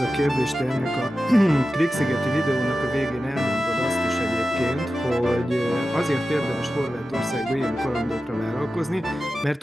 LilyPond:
<<
  \new Staff \with { instrumentName = "Bandoneon" } { \time 4/4 \key d \minor \tempo 4 = 127 g''8 a''8 \tuplet 3/2 { f''8 e''8 f''8 d''8 c''8 d''8 } e''8 d''8~ | d''2~ d''8 r8 e''4~ | e''2 \tuplet 3/2 { c''8 d''8 e''8 } d''8 cis''8~ | cis''2~ cis''8 r8 \tuplet 3/2 { e''8 g''8 f''8 } |
\tuplet 3/2 { e''8 g''8 f''8 } e''8 r4. \tuplet 3/2 { a''8 c'''8 d'''8 } | }
  \new Staff \with { instrumentName = "Violin section" } { \time 4/4 \key d \minor g'8 a'8 \tuplet 3/2 { f'8 e'8 f'8 d'8 c'8 d'8 } e'8 d'8~ | d'2~ d'8 r8 e'4~ | e'2 \tuplet 3/2 { c'8 d'8 e'8 } d'8 cis'8~ | cis'2~ cis'8 r8 \tuplet 3/2 { e'8 g'8 f'8 } |
\tuplet 3/2 { e'8 g'8 f'8 } e'8 r4. \tuplet 3/2 { a'8 c''8 d''8 } | }
  \new Staff \with { instrumentName = "Bandoneon" } { \time 4/4 \key d \minor <a d' f'>4. <a d' f'>4. <a d' f'>8 r8 | <bes d' g'>4. <bes d' g'>4. <bes d' g'>8 r8 | <f c' d'>4. <c' d' f'>4. <c' d' f'>8 r8 | <a cis' g'>4. <a cis' g'>4. <a cis' g'>8 r8 |
<f d' e'>4. <f d' e'>4. <f d' e'>8 r8 | }
  \new Staff \with { instrumentName = "Grand piano" } { \clef bass \time 4/4 \key d \minor <d, d f a d' a'>4. <a,, a, f a d' a'>4. <d, d f a d' a'>8 r8 | <g,, g, d g bes g'>4. <d, d g bes g'>4. <g,, g, d g bes g'>8 r32 d,32 ees,32 e,32 | <f, f c' d' a'>4. <f, f c' d' a'>4. <f, f c' d' a'>8 r32 fis,,32 g,,32 gis,,32 | <a,, a, g cis' e' a'>4. <e,, e, g cis' e' a'>4. <a,, a, g cis' e' a'>8 r32 b,,32 c,32 cis,32 |
<d, d f d' e' a'>4. <a,, a, f d' e' a'>4. <d, d f d' e' a'>8 r32 cis,32 d,32 r32 | }
  \new Staff \with { instrumentName = "Double bass" } { \clef bass \time 4/4 \key d \minor d,4. a,,4. d,8 r8 | g,,4. d,4. g,,8 ees,8 | f,4. f,4. f,8 g,,8 | a,,4. e,,4. a,,8 c,8 |
d,4. a,,4. d,8 d,8 | }
>>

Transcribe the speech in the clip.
a kérdés, te ennek a Krixigeti videónak a végén elmondod azt is egyébként, hogy azért érdemes Horvátországba ilyen kalandokra vállalkozni, mert